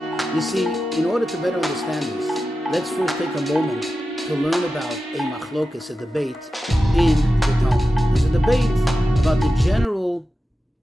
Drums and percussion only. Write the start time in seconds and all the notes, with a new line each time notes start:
0.13 low woodblock
0.20 clap, closed hi-hat
0.38 low woodblock
0.48 kick, closed hi-hat
0.56 closed hi-hat
0.66 low woodblock
0.74 kick, closed hi-hat
0.92 kick, closed hi-hat
1.10 kick
1.28 closed hi-hat
1.64 clap, closed hi-hat
1.83 low woodblock
1.93 kick, closed hi-hat
2.01 closed hi-hat
2.29 low woodblock
2.36 kick, closed hi-hat
2.66 low woodblock
2.73 closed hi-hat
3.01 low woodblock
3.08 clap, closed hi-hat
3.26 low woodblock
3.37 kick, closed hi-hat
3.46 closed hi-hat
3.55 low woodblock
3.64 kick
3.82 kick, closed hi-hat
4.00 kick
4.18 closed hi-hat
4.53 clap, closed hi-hat
4.72 low woodblock
4.78 kick, closed hi-hat, low woodblock
4.84 low woodblock
4.91 closed hi-hat
5.19 low woodblock
6.53 snare
6.63 snare
6.70 kick, closed hi-hat, crash
6.89 kick
6.99 low woodblock
7.08 closed hi-hat
7.17 closed hi-hat
7.43 clap, closed hi-hat
7.71 kick, closed hi-hat, low woodblock
7.79 closed hi-hat
7.97 closed hi-hat, low woodblock
8.15 kick, closed hi-hat
8.33 kick
8.44 low woodblock
8.52 closed hi-hat
8.61 closed hi-hat
8.88 clap, closed hi-hat
9.16 kick, closed hi-hat
9.23 closed hi-hat
9.41 kick, closed hi-hat, low woodblock
9.60 kick, closed hi-hat
9.78 kick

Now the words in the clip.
You see, in order to better understand this, let's first take a moment to learn about a machlokas, a debate in the Talmud. There's a debate about the general